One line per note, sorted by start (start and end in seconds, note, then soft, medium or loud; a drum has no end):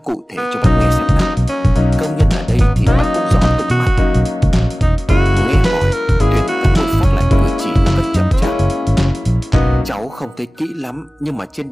0.37 0.63 B3 medium
0.64 0.96 B1 loud
0.64 1.53 F#3 medium
0.64 1.53 A#3 medium
0.64 1.53 C#4 medium
0.64 1.17 D#4 loud
0.64 1.54 D#4 medium
0.64 kick loud
0.64 closed hi-hat medium
0.81 closed hi-hat medium
0.92 closed hi-hat medium
1.09 1.17 C#2 medium
1.09 kick loud
1.09 closed hi-hat soft
1.19 1.33 D#4 loud
1.19 snare loud
1.19 clap medium
1.19 closed hi-hat medium
1.37 1.45 B1 medium
1.37 closed hi-hat soft
1.48 2.00 C#4 medium
1.48 closed hi-hat medium
1.65 1.72 A#1 medium
1.65 kick medium
1.65 closed hi-hat medium
1.75 1.95 B1 medium
1.75 2.64 F#3 medium
1.75 2.64 A#3 medium
1.75 2.64 C#4 medium
1.75 2.65 D#4 medium
1.75 closed hi-hat medium
1.92 closed hi-hat medium
2.03 closed hi-hat medium
2.20 2.28 G#1 medium
2.20 kick medium
2.20 closed hi-hat soft
2.31 snare loud
2.31 clap medium
2.31 closed hi-hat medium
2.48 2.56 A#1 medium
2.48 closed hi-hat medium
2.59 2.71 G#1 medium
2.59 2.73 B3 medium
2.59 kick medium
2.59 closed hi-hat medium
2.76 2.83 A#1 medium
2.76 closed hi-hat medium
2.87 2.99 B1 loud
2.87 3.75 F#3 medium
2.87 3.75 A#3 medium
2.87 3.75 C#4 medium
2.87 3.76 D#4 medium
2.87 3.39 D#4 loud
2.87 kick loud
2.87 closed hi-hat medium
3.04 closed hi-hat medium
3.14 closed hi-hat medium
3.31 3.39 B1 medium
3.31 kick loud
3.31 closed hi-hat soft
3.42 3.54 B1 medium
3.42 3.69 D#4 loud
3.42 snare loud
3.42 clap medium
3.42 closed hi-hat medium
3.59 closed hi-hat soft
3.70 3.82 B2 medium
3.70 4.22 F#4 loud
3.70 closed hi-hat medium
3.87 kick medium
3.87 closed hi-hat medium
3.97 4.86 F#3 medium
3.97 4.86 A#3 medium
3.97 4.86 C#4 medium
3.97 4.87 D#4 medium
3.97 muted fingered electric bass stroke soft
3.97 kick medium
3.97 closed hi-hat medium
4.14 4.23 B1 medium
4.14 closed hi-hat medium
4.25 closed hi-hat medium
4.42 4.50 C#2 medium
4.42 kick medium
4.42 closed hi-hat medium
4.53 4.65 A#1 medium
4.53 snare loud
4.53 clap medium
4.53 closed hi-hat medium
4.70 closed hi-hat medium
4.81 4.93 E1 medium
4.81 4.95 D#4 medium
4.81 kick medium
4.81 closed hi-hat medium
4.98 closed hi-hat medium
5.08 5.40 F#1 loud
5.08 5.97 G#3 medium
5.08 5.97 A#3 medium
5.08 5.98 C#4 medium
5.08 5.98 E4 medium
5.08 5.61 F#4 loud
5.08 kick loud
5.08 closed hi-hat medium
5.26 closed hi-hat soft
5.37 closed hi-hat medium
5.53 5.61 G#1 medium
5.53 kick medium
5.53 closed hi-hat soft
5.64 5.94 B4 loud
5.64 snare loud
5.64 clap medium
5.64 closed hi-hat medium
5.81 5.89 F#1 medium
5.81 closed hi-hat soft
5.92 6.22 A#4 loud
5.92 closed hi-hat medium
6.09 6.17 E1 medium
6.09 kick medium
6.09 closed hi-hat medium
6.19 6.39 G#1 loud
6.19 7.08 G#3 medium
6.19 7.08 A#3 medium
6.19 7.09 C#4 medium
6.19 7.09 E4 medium
6.19 6.48 G#4 loud
6.19 closed hi-hat medium
6.37 closed hi-hat medium
6.48 6.74 F#4 loud
6.48 closed hi-hat medium
6.64 6.72 F#1 medium
6.64 kick loud
6.64 closed hi-hat medium
6.75 7.02 E4 medium
6.75 snare loud
6.75 clap medium
6.75 closed hi-hat medium
6.93 7.00 G#1 medium
6.93 closed hi-hat medium
7.03 7.15 F#1 medium
7.03 7.61 C#4 medium
7.03 kick medium
7.03 closed hi-hat medium
7.20 7.28 E1 medium
7.20 closed hi-hat medium
7.31 7.43 F#1 loud
7.31 8.19 G#3 medium
7.31 8.20 A#3 medium
7.31 8.20 C#4 medium
7.31 8.20 E4 medium
7.31 kick loud
7.31 closed hi-hat medium
7.48 closed hi-hat medium
7.59 8.17 E4 medium
7.59 closed hi-hat medium
7.76 7.83 F#1 loud
7.76 kick loud
7.76 closed hi-hat soft
7.87 7.99 F#1 medium
7.87 snare loud
7.87 clap medium
7.87 closed hi-hat medium
8.04 closed hi-hat soft
8.14 8.26 F#2 medium
8.14 8.32 D#4 medium
8.14 closed hi-hat medium
8.31 9.11 C#4 medium
8.31 kick medium
8.31 closed hi-hat medium
8.42 9.31 G#3 medium
8.42 9.31 A#3 medium
8.42 9.31 C#4 medium
8.42 9.31 E4 medium
8.42 muted fingered electric bass stroke soft
8.42 snare medium
8.42 closed hi-hat medium
8.59 8.67 F#1 medium
8.59 closed hi-hat medium
8.70 closed hi-hat medium
8.87 8.95 G#1 medium
8.87 closed hi-hat soft
8.97 9.10 F#1 medium
8.97 snare loud
8.97 clap medium
8.97 closed hi-hat medium
9.15 closed hi-hat medium
9.25 9.38 A#1 medium
9.25 closed hi-hat medium
9.42 closed hi-hat medium
9.53 9.79 B1 loud
9.53 9.79 F#3 medium
9.53 9.79 A#3 medium
9.53 9.79 B3 medium
9.53 9.79 C#4 medium
9.53 9.79 D#4 medium
9.53 kick loud
9.53 clap medium
9.53 floor tom loud